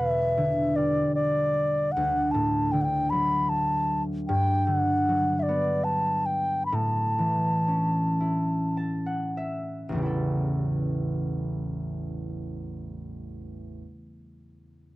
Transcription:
Already playing: E2 B2 G3 B4 E5
0.38 D3
0.76 G3 D5
1.15 D5
1.92 F#5
1.97 D2
2.31 A2 A5
2.72 D3 G5
2.81 F#5 G5
3.10 F#3 B5
3.49 A5
4.28 G2 G5
4.66 D3 F#5
5.09 F#3
5.39 D5 E5
5.49 B3
5.84 A5
6.26 G5
6.66 B5
6.72 A2 A5
7.18 E3
7.68 C#4
8.20 E4
8.77 A5
9.06 F#5
9.37 E5
9.89 A1 E2
9.95 C#3 G3
10.02 E4 A4

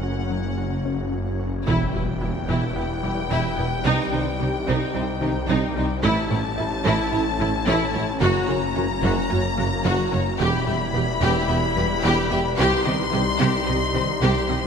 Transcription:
Already playing: F#1 F#2 A#3 C#4 F#4 A#4 C#5 F#5
0.03 F#4
0.30 F#3
0.58 F#4
0.85 C#4
1.12 F#3
1.40 C#4
1.67 E1 E2 E3 G3 E4 G4 B4 G5, impact
1.94 E1 E2 G3 E4 B4
2.21 E1 E2 B3 E4 G4
2.49 E1 E2 E3 E4
2.76 E1 E2 B3 E4 B4
3.03 E1 E2 G3 E4 G4
3.30 E1 E2 E3 E4
3.58 E1 E2 B3 E4 B4
3.85 C2 C3 D#4 C5
4.12 C2 C3 D#3 D#4 C5
4.39 C2 C3 G3 D#4 G4
4.67 C2 C3 D#4
4.94 C2 C3 G3 D#4 C5
5.21 C2 C3 D#3 D#4 G4
5.49 C2 C3 D#4
5.76 C2 C3 G3 D#4 C5
6.03 A1 A2 A3 C#4 E4 C#5 A5
6.30 A1 A2 C#4 E4 C#5
6.57 A1 A2 E4 A4
6.84 A1 A2 A3 E4
7.12 A1 A2 E4 C#5
7.39 A1 A2 C#4 E4 A4
7.66 A1 A2 A3 E4
7.94 A1 A2 E4 C#5
8.21 F#1 F#2 F#3 A#3 F#4 A#5
8.48 F#1 F#2 A#3 F#4 C#5
8.76 F#1 F#2 C#4 F#4 A#4
9.03 F#1 F#2 F#3 F#4
9.30 F#1 F#2 C#4 F#4 C#5
9.58 F#1 F#2 A#3 F#4 A#4
9.85 F#1 F#2 F#3 F#4
10.12 F#1 F#2 C#4 F#4 C#5
10.39 E1 E2 E3 G3 E4 G4 B4 B5
10.67 E1 E2 G3 G4 E5
10.94 E1 E2 B3 G4 B4
11.22 E1 E2 E3 G4
11.48 E1 E2 B3 G4 E5
11.76 E1 E2 G3 G4 B4
12.03 E1 E2 E3 G4
12.30 E1 E2 B3 G4 E5
12.58 C2 C3 D#4 G4 C5 C6
12.85 C2 C3 D#3 G4 D#5
13.12 C2 C3 G3 G4 C5
13.39 C2 C3 G4
13.66 C2 C3 G3 G4 D#5
13.94 C2 C3 D#3 G4 C5
14.21 C2 C3 G4
14.49 C2 C3 G3 G4 D#5

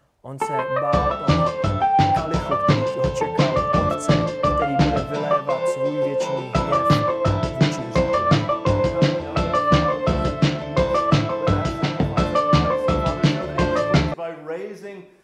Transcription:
0.42 A4
0.59 C5
0.76 D5
0.92 C2 C3 E3 G3 C4 G4 A4 D5, kick, closed hi-hat
1.10 G3 C4 G4 A4 E5
1.27 E2 C3 E3 G3 C4 G4 A4 D5, snare, closed hi-hat
1.44 G3 C4 G4 A4 C5, muted upright bass stroke, closed hi-hat
1.62 G2 G3 C4 G4 A4 E5, kick, closed hi-hat
1.80 G3 C4 G4 A4 G5, muted upright bass stroke
1.98 G2 C3 E3 G3 C4 G4 A4, snare, closed hi-hat
2.16 G3 C4 G4 A4 E5, kick, closed hi-hat
2.33 C2 C3 E3 G3 C4 G4 A4, kick, closed hi-hat
2.51 G2 G3 C4 G4 A4 D5
2.68 A2 C3 E3 G3 C4 G4 A4 C5, snare, closed hi-hat
2.85 G3 C4 G4 A4, closed hi-hat
3.03 A2 G3 C4 G4 A4, kick, closed hi-hat
3.20 E2 G3 C4 G4 A4
3.37 F2 C3 E3 G3 C4 G4 A4 C5, snare, closed hi-hat
3.55 A2 G3 C4 G4 A4 D5, kick, closed hi-hat
3.73 F1 F3 A3 D4 A4 C5 D5, kick, closed hi-hat
3.91 D4 A4 C5 E5, muted upright bass stroke
4.08 A1 F3 A3 D4 A4 C5 D5, snare, closed hi-hat
4.25 D4 A4 C5, muted upright bass stroke, closed hi-hat
4.43 C2 A3 D4 A4 C5 D5, kick, closed hi-hat
4.61 D4 A4 C5 F5, muted upright bass stroke
4.78 C2 F3 A3 D4 A4 C5, snare, closed hi-hat
4.96 D4 A4 C5 E5, kick, closed hi-hat
5.14 C3 E3 G3 C4 G4 A4
5.31 G3 C4 G4 A4 D5
5.49 C3 E3 G3 C4 G4 A4 C5
5.67 G3 C4 G4 A4
5.84 G3 C4 G4 A4
6.02 G3 C4 G4 A4
6.20 C3 E3 G3 C4 G4 A4
6.37 G3 C4 G4 A4
6.54 C2 C3 E3 G3 C4 E4 A4 E5, kick, closed hi-hat
6.72 F2 G3 C4 E4 A4 D5, closed hi-hat
6.90 A2 G3 C4 E4 A4, snare, closed hi-hat
7.07 G3 C4 E4 A4 C5, muted upright bass stroke
7.25 G2 C3 E3 G3 C4 E4 A4 E5, kick, closed hi-hat
7.43 G3 C4 E4 A4, kick, closed hi-hat
7.60 A2 G3 C4 E4 A4, snare, closed hi-hat
7.77 A2 C4 E4 A4
7.81 G3
7.95 C2 C3 E3 G3 C4 E4 A4 C5, kick, closed hi-hat
8.12 F2 G3 C4 E4 A4 D5, closed hi-hat
8.30 A2 G3 C4 E4 A4 E5, snare, closed hi-hat
8.48 G3 C4 E4 A4 D5, muted upright bass stroke
8.65 G2 C3 E3 G3 C4 E4 A4 C5, kick, closed hi-hat
8.84 G3 C4 E4 A4, kick, closed hi-hat
9.01 A2 G3 C4 E4 A4, snare, closed hi-hat
9.18 E2 G3 C4 E4 A4
9.36 F1 F3 A3 D4 A4 C5 E5, kick, closed hi-hat
9.53 A1 D4 A4 C5 D5, closed hi-hat
9.71 D2 A3 D4 A4 C5, snare, closed hi-hat
9.88 A4 C5, muted upright bass stroke
9.93 D4
10.06 C2 F3 A3 D4 A4 C5 E5, kick, closed hi-hat
10.24 D4 A4 C5, kick, closed hi-hat
10.42 D2 A3 D4 A4 C5, snare, closed hi-hat
10.59 D2 D4 A4 C5
10.77 C2 C3 E3 G3 C4 E4 A4 C5, kick, closed hi-hat
10.93 F2 G3 C4 E4 A4 D5, closed hi-hat
11.11 A2 G3 C4 E4 A4 E5, snare, closed hi-hat
11.29 G3 C4 E4 A4 C5, muted upright bass stroke
11.47 G2 C3 E3 G3 C4 E4 A4 E5, kick, closed hi-hat
11.65 G3 C4 E4 A4, kick, closed hi-hat
11.82 A2 G3 C4 E4 A4, snare
11.99 G2 G3 C4 E4 A4, floor tom
12.17 F1 F3 A3 D4 A4 C5 E5, kick, closed hi-hat
12.35 A1 D4 A4 C5 D5, closed hi-hat
12.53 D2 A3 D4 A4 C5, snare, closed hi-hat
12.70 D4 A4 C5, muted upright bass stroke
12.88 C2 F3 A3 D4 A4 C5 E5, kick, closed hi-hat
13.06 D4 A4 C5, kick, closed hi-hat
13.23 D2 A3 D4 A4 C5, snare, closed hi-hat
13.40 D2 D4 A4 C5
13.58 F1 F3 A3 D4 A4 C5, kick, closed hi-hat
13.76 A1 D4 A4 C5 D5, closed hi-hat
13.94 D2 A3 D4 A4 C5 E5, snare, closed hi-hat

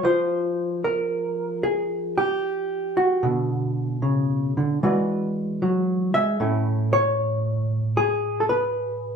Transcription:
0.03 F3 F4 C5
0.84 A#4
1.63 G#4
2.18 G4
2.97 F#4
3.23 B2 D3
4.02 C#3
4.57 D3
4.83 E3 G#3 F#4 B4 D5
5.62 F#3
6.14 G#3 E5
6.40 A2 A3 C#4 E4
6.93 C#5
7.97 G#4
8.40 A4
8.49 B4

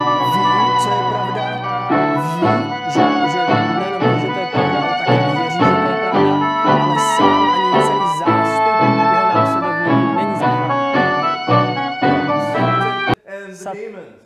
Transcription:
Already playing: B1 B2 D3 F#3 B3 D4 F#4 B5
0.06 D4 D5
0.19 C#4 C#5
0.30 B3 B4
0.43 D4 D5
0.57 C#4 C#5
0.69 B3 B4
1.38 G5
1.63 G3 G4 F#5
1.89 D2 D3 F#3 A3 D4 E4 F#4 A4 E5
2.16 B3 B4
2.41 A1 A2 D3 F#3 A3 D4 E4 F#4 A4 F#5
2.45 A3
2.71 B3 B4
2.95 D2 D3 F#3 A3 C#4 D4 E4 F#4 C#5
3.24 B3 B4
3.47 A1 A2 D3 F#3 A3 D4 E4 F#4 A4
3.52 A3
3.76 G3 G4
4.01 B1 B2 D3 A3 B3 D4 F#4 A4 F#5
4.28 B3 B4
4.54 F#1 F#2 D3 A3 B3 C#4 D4 F#4 A4 C#5
4.81 D4 D5
5.06 B1 B2 D3 A3 B3 C#4 D4 F#4 A4 C#5
5.36 B3 B4
5.60 F#1 F#2 D3 A3 B3 D4 F#4 A4
6.12 G1 G2 D3 G3 B3 D4 G4 B5
6.41 A3 A4
6.64 D2 D3 G3 B3 D4 G4 B4
6.68 B3
6.96 A3 A4
7.18 G1 G2 D3 G3 B3 D4 G4
7.47 B3 B4
7.72 D2 D3 G3 A3 B3 D4 G4 A4
7.99 G3 G4
8.25 A1 A2 C#3 E3 A3 C#4 E4 A4 A5
8.79 E1 E2 C#3 E3 A3 C#4 E4
9.32 A1 A2 C#3 E3 A3 C#4 E4 E5
9.62 D4 D5
9.86 E1 E2 C#3 E3 A3 C#4 E4 C#5
10.13 A1 A3 A4
10.20 G#1
10.27 A1
10.33 A#1
10.40 B1 B2 D3 F#3 B3 D4 F#4 B4 F#5
10.69 C#4 C#5
10.93 F#1 F#2 D3 F#3 B3 D4 F#4 D5
11.22 E4 E5
11.47 B1 B2 D3 F#3 B3 D4 F#4 D5
11.76 C#4 C#5
12.02 F#1 F#2 D3 F#3 B3 D4 F#4 B4
12.28 A1 D4 D5
12.35 G#1
12.42 A1
12.49 A#1
12.54 B1 B2 E3 G3 B3 E4 G4 E5 G5
12.80 G4 G5
13.06 B1 B2 E3 G3 B3 E4 F#4 G4 F#5

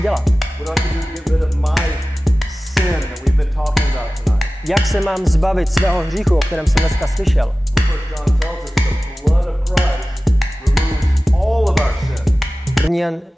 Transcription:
Already playing: C#2
0.17 closed hi-hat, shaker
0.27 kick, closed hi-hat, shaker
0.42 finger snap, shaker
0.66 closed hi-hat, shaker
0.77 finger snap, kick, closed hi-hat, shaker
0.91 kick, shaker
1.02 closed hi-hat
1.16 closed hi-hat, shaker
1.27 C#2, kick, closed hi-hat, shaker
1.41 shaker
1.52 closed hi-hat
1.66 closed hi-hat, shaker
1.77 finger snap, kick, closed hi-hat, shaker
1.92 shaker
2.02 closed hi-hat
2.17 closed hi-hat, shaker
2.27 kick, closed hi-hat, shaker
2.42 finger snap, shaker
2.52 G#1
2.66 C#2, closed hi-hat, shaker
2.77 finger snap, kick, closed hi-hat, shaker
2.91 kick, shaker
3.02 closed hi-hat
3.16 closed hi-hat, shaker
3.27 F#1, kick, closed hi-hat, shaker
3.41 shaker
3.66 closed hi-hat, shaker
3.77 finger snap, kick, closed hi-hat, shaker
3.92 shaker
4.16 closed hi-hat, shaker
4.27 kick, closed hi-hat, shaker
4.41 finger snap, shaker
4.66 closed hi-hat, shaker
4.77 finger snap, kick, closed hi-hat, shaker
4.91 kick, shaker
5.02 closed hi-hat
5.17 closed hi-hat, shaker
5.27 F#1, kick, closed hi-hat, shaker
5.42 shaker
5.67 closed hi-hat, shaker
5.77 finger snap, kick, closed hi-hat, shaker
5.92 shaker
6.17 closed hi-hat, shaker
6.27 kick, closed hi-hat, shaker
6.42 finger snap, shaker
6.67 F#1, closed hi-hat, shaker
6.77 finger snap, kick, closed hi-hat, shaker
6.91 kick, shaker
7.02 closed hi-hat
7.17 closed hi-hat, shaker
7.27 F#1, kick, closed hi-hat, shaker
7.42 shaker
7.67 closed hi-hat, shaker
7.77 finger snap, kick, closed hi-hat, shaker
7.92 shaker
8.17 closed hi-hat, shaker
8.27 kick, closed hi-hat, shaker
8.42 finger snap, shaker
8.67 closed hi-hat, shaker
8.77 finger snap, kick, closed hi-hat, shaker
8.91 kick, shaker
9.03 closed hi-hat
9.17 closed hi-hat, shaker
9.27 F#1, kick, closed hi-hat, shaker
9.42 shaker
9.67 closed hi-hat, shaker
9.77 finger snap, kick, closed hi-hat, shaker
9.92 shaker
10.02 closed hi-hat
10.17 closed hi-hat, shaker
10.27 kick, closed hi-hat, shaker
10.42 finger snap, shaker
10.52 closed hi-hat
10.67 F#1, closed hi-hat, shaker
10.77 finger snap, kick, closed hi-hat, shaker
10.91 kick, shaker
11.02 C#2, closed hi-hat
11.17 closed hi-hat, shaker
11.27 C#2, kick, closed hi-hat, shaker
11.42 shaker
11.67 closed hi-hat, shaker
11.77 finger snap, kick, closed hi-hat, shaker
11.92 shaker
12.02 mid tom
12.17 closed hi-hat, shaker
12.27 kick, closed hi-hat, shaker
12.42 finger snap, shaker
12.67 closed hi-hat, mid tom, shaker
12.77 finger snap, kick, closed hi-hat, shaker

